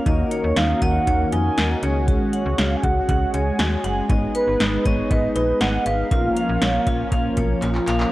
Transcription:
0.00 1.79 A#3 medium
0.00 4.06 C#4 medium
0.06 0.24 D#2 loud
0.06 1.81 D#3 medium
0.06 1.79 A#3 medium
0.06 1.79 D#4 medium
0.06 1.79 F#4 medium
0.06 4.06 F#4 medium
0.06 1.79 A#4 medium
0.06 0.29 D#5 medium
0.06 kick loud
0.06 closed hi-hat medium
0.31 0.58 C#5 medium
0.31 0.54 C#5 medium
0.31 closed hi-hat medium
0.44 0.53 D#2 medium
0.57 0.74 D#2 loud
0.57 0.79 D#4 medium
0.57 0.81 F5 medium
0.57 snare loud
0.57 closed hi-hat medium
0.82 0.99 D#2 loud
0.82 1.04 D#5 medium
0.82 1.29 F#5 loud
0.82 kick medium
0.82 closed hi-hat medium
1.07 1.25 D#2 loud
1.07 1.30 C#5 medium
1.07 kick medium
1.07 closed hi-hat medium
1.32 1.50 F2 medium
1.32 1.55 D#4 medium
1.32 1.79 G#5 loud
1.32 closed hi-hat medium
1.57 1.75 D#2 loud
1.57 1.80 D#5 medium
1.57 snare loud
1.57 closed hi-hat medium
1.83 2.18 C#2 loud
1.83 4.06 G#3 medium
1.83 6.07 G#3 medium
1.83 4.06 C#4 medium
1.83 4.06 F#4 medium
1.83 4.06 G#4 medium
1.83 2.05 C#5 medium
1.83 2.06 G#5 medium
1.83 closed hi-hat medium
2.08 2.30 F#4 medium
2.08 kick loud
2.08 closed hi-hat medium
2.33 2.60 C#5 medium
2.33 2.56 F#5 medium
2.33 closed hi-hat medium
2.46 2.55 C#2 medium
2.58 2.76 C#2 loud
2.58 2.81 C#5 medium
2.58 2.76 F5 medium
2.58 snare loud
2.58 closed hi-hat medium
2.77 2.85 G#5 medium
2.83 3.01 C#2 loud
2.83 3.06 F#4 medium
2.83 3.35 F#5 loud
2.83 kick medium
2.83 closed hi-hat medium
3.09 3.26 C#2 loud
3.09 3.31 F#5 medium
3.09 kick medium
3.09 closed hi-hat medium
3.34 3.52 C#2 medium
3.34 3.57 C#5 medium
3.34 3.84 G#5 loud
3.34 closed hi-hat medium
3.59 3.77 D#2 medium
3.59 3.82 F#4 medium
3.59 snare loud
3.59 closed hi-hat medium
3.84 4.02 F#1 medium
3.84 4.07 F#5 medium
3.84 4.08 G#5 medium
3.84 closed hi-hat medium
4.10 4.27 G#1 loud
4.10 6.07 G#3 medium
4.10 6.07 B3 medium
4.10 6.09 B3 medium
4.10 6.07 D#4 medium
4.10 6.09 D#4 medium
4.10 6.07 G#4 medium
4.10 4.32 D#5 medium
4.10 kick loud
4.10 closed hi-hat medium
4.35 4.57 B4 medium
4.35 4.87 B4 medium
4.35 closed hi-hat medium
4.47 4.56 G#1 medium
4.60 4.78 G#1 loud
4.60 4.83 D#4 medium
4.60 snare loud
4.60 closed hi-hat medium
4.85 5.03 G#1 loud
4.85 5.12 C#5 medium
4.85 5.08 D#5 loud
4.85 kick medium
4.85 closed hi-hat medium
5.10 5.28 G#1 loud
5.10 5.33 B4 medium
5.10 5.35 D#5 loud
5.10 kick medium
5.10 closed hi-hat medium
5.36 5.53 A#1 medium
5.36 5.58 D#4 medium
5.36 5.59 B4 medium
5.36 closed hi-hat medium
5.61 5.78 G#1 loud
5.61 5.83 D#5 medium
5.61 5.84 F#5 loud
5.61 snare loud
5.61 closed hi-hat medium
5.86 6.04 G#1 loud
5.86 6.09 B4 medium
5.86 7.59 F5 loud
5.86 closed hi-hat medium
6.11 6.29 A#1 loud
6.11 8.11 F3 medium
6.11 8.09 A#3 medium
6.11 8.11 A#3 medium
6.11 8.09 C#4 medium
6.11 8.11 C#4 medium
6.11 6.34 F4 medium
6.11 8.09 F4 medium
6.11 8.09 A#4 medium
6.11 kick loud
6.11 closed hi-hat medium
6.36 6.59 F5 medium
6.36 closed hi-hat medium
6.49 6.58 A#1 loud
6.62 6.79 A#1 loud
6.62 6.84 C#5 medium
6.62 snare loud
6.62 closed hi-hat medium
6.87 7.04 A#1 loud
6.87 7.09 F4 medium
6.87 kick medium
6.87 closed hi-hat medium
7.12 7.30 A#1 loud
7.12 7.35 F5 medium
7.12 kick medium
7.12 closed hi-hat medium
7.37 7.55 B1 medium
7.37 7.60 C#5 medium
7.37 kick medium
7.37 closed hi-hat medium
7.62 7.80 A#1 loud
7.62 7.85 F4 medium
7.62 clap medium
7.62 closed hi-hat medium
7.75 clap medium
7.88 8.05 A#1 medium
7.88 8.10 F5 medium
7.88 clap medium
7.88 closed hi-hat medium
8.00 clap medium

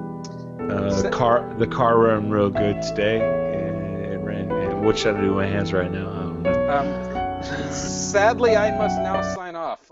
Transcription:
0.00 0.55 E2 soft
0.00 0.27 B2 soft
0.00 0.13 E3 soft
0.00 0.61 G3 soft
0.00 0.59 B4 medium
0.00 0.62 D5 medium
0.27 0.79 B2 soft
0.59 2.51 E2 medium
0.59 0.92 A4 medium
0.91 1.44 G3 soft
0.91 1.08 B4 medium
1.09 1.25 A4 medium
1.25 1.77 B2 soft
1.25 2.23 G4 medium
1.56 2.09 E3 soft
1.90 2.42 G3 soft
2.22 2.55 B2 soft
2.55 4.48 A1 medium
2.55 3.21 E5 medium
2.88 3.41 A3 soft
3.20 3.73 E2 soft
3.20 4.51 C#5 medium
3.55 4.06 E3 soft
3.86 4.39 A3 soft
4.18 4.71 E2 soft
4.50 6.41 A1 medium
4.50 4.67 B4 medium
4.66 4.83 G4 medium
4.83 5.36 A3 soft
4.83 5.00 A4 medium
5.00 5.17 G4 medium
5.16 5.68 E2 soft
5.16 6.13 A4 medium
5.49 6.00 E3 soft
5.82 6.33 A3 soft
6.13 6.46 E2 soft
6.45 8.45 B1 medium
6.45 7.16 C#5 medium
6.80 7.37 F#3 soft
7.15 7.69 F#2 soft
7.15 8.49 F#5 medium
7.49 8.02 D3 soft
7.83 8.36 F#3 soft
8.15 8.69 F#2 soft
8.47 9.36 B1 medium
8.47 8.65 E5 medium
8.65 8.82 G5 medium
8.81 9.34 F#3 soft
8.81 8.98 F#5 medium
8.97 9.14 E5 medium
9.14 9.36 F#2 soft
9.14 9.36 D5 medium

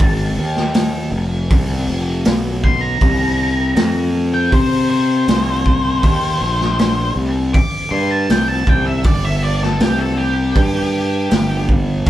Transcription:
0.00 0.36 G#1 medium
0.00 0.73 A5 loud
0.00 kick loud
0.38 1.10 D#2 medium
0.56 snare soft
0.74 snare loud
0.74 open hi-hat medium
1.12 1.48 F1 medium
1.50 1.86 C2 medium
1.50 kick loud
1.50 open hi-hat medium
1.88 2.24 F1 medium
2.25 2.98 B1 medium
2.25 snare loud
2.25 open hi-hat medium
2.64 2.81 C6 medium
2.64 kick medium
2.81 4.29 A#5 loud
3.01 3.73 C2 loud
3.01 kick loud
3.01 open hi-hat medium
3.76 4.49 F2 medium
3.76 snare loud
3.76 open hi-hat medium
4.34 4.53 G5 medium
4.52 5.24 C3 loud
4.52 4.89 C5 medium
4.52 kick loud
4.52 open hi-hat medium
4.90 7.13 C5 loud
5.28 6.00 C2 medium
5.28 snare loud
5.28 open hi-hat medium
5.66 kick medium
6.03 6.39 D#2 loud
6.03 kick loud
6.03 open hi-hat medium
6.41 7.13 A#1 medium
6.61 snare soft
6.79 snare loud
6.79 open hi-hat medium
7.16 7.52 C2 medium
7.54 7.91 D6 loud
7.54 kick loud
7.54 open hi-hat soft
7.91 8.27 G2 medium
7.91 8.11 C6 medium
8.11 8.29 A5 medium
8.30 8.65 C2 medium
8.30 8.48 G5 medium
8.30 snare loud
8.30 open hi-hat medium
8.48 8.69 A5 medium
8.67 9.03 C2 medium
8.67 8.87 G5 medium
8.67 kick medium
8.86 9.06 E5 medium
9.04 9.77 G1 medium
9.04 9.25 D5 medium
9.04 kick loud
9.04 open hi-hat medium
9.25 9.43 E5 loud
9.44 9.62 D5 medium
9.62 9.81 A4 medium
9.62 snare soft
9.80 10.52 C2 medium
9.80 10.00 G4 medium
9.80 snare loud
9.80 open hi-hat medium
9.99 10.18 A4 medium
10.17 11.65 G4 medium
10.56 11.28 G2 medium
10.56 kick loud
10.56 open hi-hat medium
11.31 12.03 G1 medium
11.31 snare loud
11.31 open hi-hat medium
11.69 kick medium
12.06 open hi-hat medium

